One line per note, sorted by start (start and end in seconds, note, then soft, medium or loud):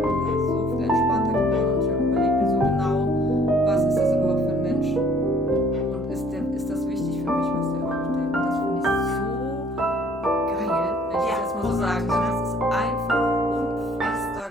0.04 1.29 F1 soft
0.04 0.90 C6 medium
0.28 0.62 A4 soft
0.48 0.82 E4 soft
0.71 1.04 B3 soft
0.89 1.24 E4 soft
0.89 1.32 A5 medium
1.13 1.33 A3 soft
1.34 2.57 C2 soft
1.34 2.17 D5 medium
1.53 1.87 A4 soft
1.76 2.09 E4 soft
1.99 2.31 C4 soft
2.16 2.51 E4 soft
2.16 2.59 F5 medium
2.40 2.61 G3 soft
2.61 5.47 G1 soft
2.61 3.49 G5 medium
2.85 3.19 G4 soft
3.07 3.41 D#4 soft
3.29 3.64 B3 soft
3.48 3.87 D#4 soft
3.48 3.95 D#5 medium
3.76 4.12 F3 soft
3.97 4.36 B3 soft
3.97 4.96 C#5 medium
4.22 4.60 F3 soft
4.45 4.85 D#4 soft
4.71 4.96 C#4 soft
4.96 5.40 D#4 soft
4.96 5.50 B4 soft
5.23 5.50 G4 soft
5.48 8.81 C2 soft
5.48 8.33 C5 soft
5.80 6.26 G4 soft
6.09 6.56 D4 soft
6.40 6.86 C4 soft
6.70 7.15 D4 soft
6.99 7.43 E3 soft
7.27 7.71 C4 soft
7.27 8.31 D5 soft
7.27 8.31 A5 soft
7.27 7.86 D6 medium
7.54 7.96 E3 soft
7.82 8.24 D4 soft
7.82 8.82 E5 soft
7.82 8.34 C6 soft
7.88 8.83 D6 soft
7.88 8.83 G6 soft
8.09 8.35 C4 soft
8.34 8.76 D4 soft
8.34 8.82 F5 soft
8.34 8.82 C6 soft
8.34 8.85 F6 soft
8.61 8.86 G4 soft
8.84 11.55 C2 soft
8.84 9.74 G5 soft
8.84 9.74 D6 soft
8.84 9.78 G6 medium
9.78 10.20 E5 soft
9.78 10.20 B5 soft
9.78 10.23 E6 medium
10.24 11.56 E4 soft
10.24 11.56 B4 soft
10.24 10.66 D5 soft
10.24 10.66 A5 soft
10.24 10.68 D6 medium
10.68 11.11 E5 soft
10.68 11.11 B5 soft
10.68 11.13 E6 medium
11.14 12.04 C5 soft
11.14 12.04 G5 soft
11.14 12.08 C6 medium
11.62 14.40 A#1 soft
12.09 12.58 D5 soft
12.09 12.58 A5 soft
12.09 12.60 D6 medium
12.61 13.07 C5 soft
12.61 13.07 G5 soft
12.61 13.10 C6 medium
13.10 14.40 D4 soft
13.10 14.40 A#4 soft
13.10 13.98 F5 soft
13.10 13.98 C6 medium
13.10 14.01 F6 medium
14.00 14.40 A5 soft
14.00 14.40 E6 soft
14.00 14.40 A6 medium